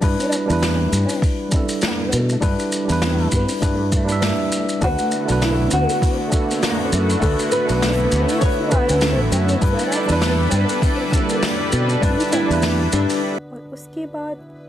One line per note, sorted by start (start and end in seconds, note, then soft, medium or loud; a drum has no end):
0.00 0.14 G2 medium
0.00 0.44 G3 medium
0.00 0.45 D4 medium
0.00 0.45 E4 medium
0.00 0.46 B4 medium
0.00 kick loud
0.00 open hi-hat medium
0.00 shaker medium
0.20 open hi-hat soft
0.20 shaker soft
0.32 shaker medium
0.46 0.86 E2 medium
0.46 1.47 G3 medium
0.46 1.49 D4 medium
0.50 1.50 E4 medium
0.50 1.51 B4 medium
0.50 open hi-hat soft
0.50 shaker soft
0.62 snare medium
0.62 open hi-hat medium
0.62 shaker medium
0.92 1.04 G2 medium
0.92 shaker medium
1.09 open hi-hat medium
1.09 shaker medium
1.22 kick loud
1.22 open hi-hat medium
1.22 shaker soft
1.49 2.37 G3 medium
1.49 2.39 D4 medium
1.49 kick loud
1.49 shaker medium
1.54 2.40 E4 medium
1.54 2.41 A4 medium
1.68 open hi-hat medium
1.68 shaker soft
1.82 snare loud
1.82 open hi-hat medium
1.82 shaker medium
2.13 2.35 B2 medium
2.13 shaker medium
2.29 shaker soft
2.40 2.54 G2 medium
2.40 2.84 G3 medium
2.40 2.85 D4 medium
2.40 2.85 E4 medium
2.40 2.86 B4 loud
2.40 kick loud
2.40 open hi-hat medium
2.40 shaker medium
2.59 open hi-hat soft
2.59 shaker soft
2.72 shaker medium
2.85 3.57 G3 medium
2.85 3.58 D4 medium
2.89 3.26 E2 medium
2.89 3.60 E4 medium
2.89 3.61 B4 medium
2.89 open hi-hat medium
2.89 shaker soft
3.02 snare medium
3.02 shaker medium
3.18 open hi-hat soft
3.32 3.44 G2 medium
3.32 kick medium
3.32 shaker medium
3.48 open hi-hat medium
3.48 shaker soft
3.61 4.31 G2 loud
3.61 4.04 G3 medium
3.61 4.06 D4 medium
3.61 4.06 E4 medium
3.61 4.07 B4 medium
3.61 kick loud
3.61 open hi-hat medium
3.61 shaker medium
3.92 kick medium
3.92 shaker medium
4.05 4.77 G3 medium
4.05 4.78 D4 medium
4.05 open hi-hat soft
4.05 shaker soft
4.10 4.79 E4 medium
4.10 4.81 E5 loud
4.22 snare medium
4.22 open hi-hat medium
4.22 shaker medium
4.38 open hi-hat soft
4.52 shaker medium
4.69 shaker soft
4.80 4.94 D2 loud
4.80 9.58 D3 medium
4.80 5.24 A3 medium
4.80 9.58 A3 medium
4.80 9.58 B3 medium
4.80 5.25 D4 medium
4.80 13.38 E4 medium
4.80 9.58 F#4 medium
4.80 5.25 F#4 medium
4.80 5.43 F#4 loud
4.80 5.26 B4 loud
4.80 kick loud
4.80 open hi-hat medium
4.80 shaker medium
4.98 open hi-hat soft
4.98 shaker soft
5.12 shaker medium
5.25 6.26 A3 medium
5.25 6.28 D4 medium
5.25 open hi-hat medium
5.25 shaker soft
5.29 5.66 B1 medium
5.29 6.30 F#4 medium
5.29 6.31 B4 medium
5.42 5.73 E4 medium
5.42 snare medium
5.42 open hi-hat medium
5.42 shaker medium
5.71 5.84 D2 medium
5.71 6.89 F#4 medium
5.71 shaker medium
5.89 open hi-hat medium
5.89 shaker soft
6.02 kick loud
6.02 open hi-hat medium
6.02 shaker medium
6.28 7.17 A3 medium
6.28 7.18 D4 medium
6.32 7.19 F#4 medium
6.32 7.20 A4 medium
6.32 kick medium
6.32 shaker medium
6.50 open hi-hat soft
6.50 shaker soft
6.62 snare medium
6.62 open hi-hat medium
6.62 shaker medium
6.92 7.14 F#2 medium
6.92 shaker medium
7.10 shaker soft
7.20 7.34 D2 medium
7.20 7.64 A3 medium
7.20 7.65 D4 medium
7.20 7.65 F#4 medium
7.20 7.52 A4 medium
7.20 7.66 B4 loud
7.20 kick loud
7.20 open hi-hat medium
7.20 shaker soft
7.39 open hi-hat soft
7.39 shaker soft
7.52 8.41 B4 medium
7.52 shaker medium
7.65 8.37 A3 medium
7.65 8.38 D4 medium
7.65 open hi-hat medium
7.69 8.06 B1 medium
7.69 8.39 F#4 medium
7.69 8.40 B4 medium
7.69 shaker soft
7.82 snare medium
7.82 open hi-hat medium
7.82 shaker medium
8.12 8.24 D2 medium
8.12 shaker medium
8.29 open hi-hat medium
8.29 shaker soft
8.38 9.57 A3 medium
8.38 9.58 D4 medium
8.38 8.71 C#5 loud
8.38 open hi-hat medium
8.38 shaker medium
8.42 9.59 F#4 medium
8.42 9.61 B4 loud
8.42 kick loud
8.71 9.01 B4 medium
8.71 kick loud
8.71 shaker medium
8.88 9.19 D2 medium
8.88 open hi-hat soft
8.88 shaker medium
9.01 9.46 A4 medium
9.01 snare medium
9.01 open hi-hat medium
9.01 shaker medium
9.19 9.28 A1 medium
9.32 9.54 F#2 medium
9.32 shaker medium
9.49 shaker soft
9.60 9.74 G2 medium
9.60 10.04 G3 medium
9.60 13.38 G3 medium
9.60 10.05 D4 medium
9.60 13.38 D4 medium
9.60 10.05 E4 medium
9.60 13.38 A4 medium
9.60 13.38 B4 medium
9.60 10.06 B4 medium
9.60 kick loud
9.60 open hi-hat medium
9.60 shaker soft
9.78 open hi-hat soft
9.78 shaker soft
9.92 shaker medium
10.05 10.46 E2 medium
10.05 11.07 G3 medium
10.05 11.08 D4 medium
10.05 shaker soft
10.09 11.09 E4 medium
10.09 11.11 B4 loud
10.09 open hi-hat medium
10.22 snare medium
10.22 open hi-hat medium
10.22 shaker medium
10.51 10.64 G2 medium
10.51 shaker medium
10.69 open hi-hat medium
10.69 shaker soft
10.82 kick loud
10.82 open hi-hat medium
10.82 shaker soft
11.09 11.97 G3 medium
11.09 11.99 D4 medium
11.09 kick medium
11.13 12.00 E4 medium
11.13 12.01 A4 medium
11.13 shaker medium
11.29 open hi-hat soft
11.29 shaker soft
11.43 snare medium
11.43 open hi-hat medium
11.43 shaker medium
11.72 11.95 B2 medium
11.72 shaker medium
11.89 shaker soft
12.00 12.14 G2 loud
12.00 12.44 G3 loud
12.00 12.45 D4 medium
12.00 12.32 D4 loud
12.00 12.46 E4 medium
12.00 12.46 B4 loud
12.00 kick loud
12.00 open hi-hat medium
12.00 shaker medium
12.20 open hi-hat soft
12.20 shaker soft
12.32 12.93 E4 loud
12.32 shaker medium
12.46 12.86 E2 medium
12.46 13.18 G3 medium
12.46 13.19 D4 medium
12.51 13.20 E4 medium
12.51 13.21 B4 medium
12.51 open hi-hat medium
12.51 shaker soft
12.62 snare medium
12.62 open hi-hat medium
12.62 shaker medium
12.92 13.04 G2 medium
12.92 13.21 D4 medium
12.92 shaker medium
13.09 open hi-hat medium
13.09 shaker soft